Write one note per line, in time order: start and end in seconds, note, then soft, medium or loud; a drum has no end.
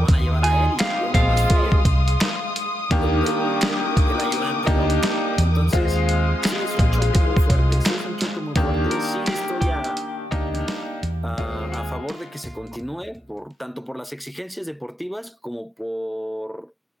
0.08 0.67 D#2 loud
0.08 2.88 G#3 medium
0.08 2.88 F5 medium
0.08 2.88 C6 medium
0.08 8.52 D#6 medium
0.08 kick loud
0.08 closed hi-hat medium
0.43 0.72 D#4 medium
0.43 0.72 F4 medium
0.43 0.72 G#4 loud
0.43 0.75 G#5 medium
0.43 closed hi-hat medium
0.79 1.08 C4 medium
0.79 1.08 D#4 medium
0.79 1.08 G4 medium
0.79 1.11 F5 medium
0.79 finger snap medium
0.79 snare loud
0.79 closed hi-hat loud
1.14 1.44 A#1 loud
1.14 1.81 G#3 loud
1.14 1.81 C4 medium
1.14 1.81 F4 loud
1.14 1.69 F5 medium
1.14 kick medium
1.14 closed hi-hat medium
1.37 closed hi-hat medium
1.50 kick loud
1.50 closed hi-hat loud
1.72 kick loud
1.85 2.14 C2 medium
1.85 kick loud
1.85 closed hi-hat medium
2.08 closed hi-hat medium
2.20 finger snap medium
2.20 snare loud
2.20 closed hi-hat loud
2.56 closed hi-hat medium
2.91 3.20 D#2 loud
2.91 4.57 D#3 loud
2.91 4.57 A#3 loud
2.91 4.57 D4 medium
2.91 4.57 G4 loud
2.91 5.70 A#4 medium
2.91 5.70 G5 medium
2.91 5.70 D6 medium
2.91 kick loud
2.91 closed hi-hat loud
3.26 closed hi-hat medium
3.61 finger snap medium
3.61 snare loud
3.61 closed hi-hat loud
3.97 kick medium
3.97 closed hi-hat medium
4.20 closed hi-hat medium
4.32 closed hi-hat loud
4.66 4.97 D2 loud
4.66 5.33 A#3 medium
4.66 5.34 D4 medium
4.66 5.33 D#4 loud
4.66 5.34 G4 loud
4.66 kick loud
4.66 closed hi-hat medium
4.90 closed hi-hat medium
5.03 finger snap medium
5.03 snare loud
5.03 closed hi-hat loud
5.38 5.67 E2 loud
5.38 closed hi-hat medium
5.73 6.32 D#2 loud
5.73 8.36 G#3 loud
5.73 8.36 C4 medium
5.73 8.36 F4 loud
5.73 8.53 G#4 medium
5.73 8.53 F5 medium
5.73 8.53 C6 medium
5.73 kick loud
5.73 closed hi-hat loud
6.09 closed hi-hat medium
6.43 finger snap medium
6.43 snare loud
6.43 closed hi-hat loud
6.79 7.09 A#1 loud
6.79 kick medium
6.79 closed hi-hat medium
7.02 closed hi-hat soft
7.15 kick loud
7.15 closed hi-hat loud
7.37 kick loud
7.50 7.79 C2 medium
7.50 kick loud
7.50 closed hi-hat medium
7.72 closed hi-hat medium
7.85 finger snap medium
7.85 snare loud
7.85 closed hi-hat loud
8.21 snare soft
8.21 closed hi-hat medium
8.56 8.85 D#2 medium
8.56 10.22 D#3 loud
8.56 10.22 A#3 medium
8.56 10.22 D4 medium
8.56 10.22 G4 loud
8.56 kick loud
8.56 closed hi-hat medium
8.91 9.23 A#4 medium
8.91 closed hi-hat medium
9.26 9.58 G4 medium
9.26 snare loud
9.26 closed hi-hat loud
9.61 10.15 G4 medium
9.61 kick medium
9.61 closed hi-hat medium
9.84 closed hi-hat soft
9.97 closed hi-hat loud
10.31 10.62 D2 medium
10.31 10.98 A#3 medium
10.31 10.98 D4 medium
10.31 10.98 D#4 loud
10.31 10.98 G4 loud
10.31 kick loud
10.31 closed hi-hat medium
10.55 closed hi-hat medium
10.68 snare loud
10.68 closed hi-hat medium
11.03 11.32 E2 loud
11.03 closed hi-hat medium
11.38 11.97 D#2 loud
11.38 14.01 G#3 loud
11.38 14.01 C4 medium
11.38 14.01 F4 loud
11.38 kick loud
11.38 closed hi-hat medium
11.72 12.04 G#4 medium
11.72 closed hi-hat medium
12.09 12.41 F4 medium
12.09 snare loud
12.09 closed hi-hat loud
12.44 12.73 A#1 medium
12.44 12.98 F4 medium
12.44 kick medium
12.44 closed hi-hat medium
12.67 closed hi-hat soft
12.79 kick loud
12.79 closed hi-hat medium
13.01 kick loud
13.14 13.44 C2 medium
13.14 kick medium
13.14 closed hi-hat medium
13.37 closed hi-hat medium
13.50 snare loud
13.50 closed hi-hat medium
13.86 closed hi-hat medium